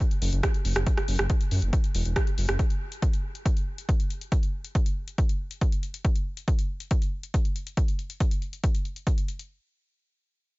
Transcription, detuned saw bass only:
0.22 0.30 F#1 medium
0.33 0.41 F#1 medium
0.65 0.73 F#1 medium
0.76 0.84 F#1 medium
1.08 1.16 F#1 medium
1.19 1.27 F#1 medium
1.51 1.60 F#2 medium
1.62 1.70 F#1 medium
1.95 2.03 E1 medium
2.06 2.14 E1 medium
2.38 2.46 F#1 medium
2.49 2.57 F#1 medium

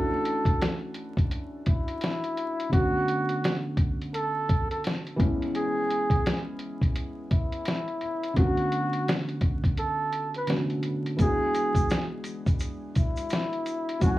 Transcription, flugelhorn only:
0.00 0.79 A4 loud
1.68 2.69 E4 medium
2.73 3.61 F#4 loud
4.15 4.68 A4 medium
4.71 4.83 A4 medium
5.56 6.44 G#4 loud
7.32 8.34 E4 medium
8.38 9.26 F#4 loud
9.79 10.32 A4 medium
10.37 10.49 B4 medium
11.21 12.09 G#4 loud
12.97 13.99 E4 medium
14.03 14.18 F#4 loud

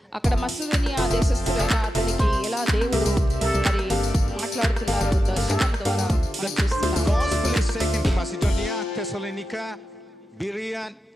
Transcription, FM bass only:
0.24 0.41 F1 loud
0.97 1.08 F1 loud
1.11 1.44 F1 loud
1.46 1.57 F1 loud
1.59 1.68 F1 loud
1.95 2.17 F1 loud
2.19 2.36 C2 loud
2.93 3.03 C2 loud
3.06 3.39 C2 loud
3.41 3.52 C2 medium
3.54 3.63 C2 medium
3.90 4.12 G1 loud
4.15 4.31 G1 loud
4.88 4.98 G1 loud
5.01 5.34 G1 loud
5.36 5.47 G1 loud
5.50 5.58 G2 loud
5.85 6.07 G2 loud
6.10 6.26 D2 loud
6.83 6.93 D2 loud
6.96 7.29 D2 loud
7.32 7.42 D2 loud
7.45 7.53 D2 loud
7.80 8.03 D2 loud
8.05 8.19 F1 loud
8.42 8.65 F1 loud

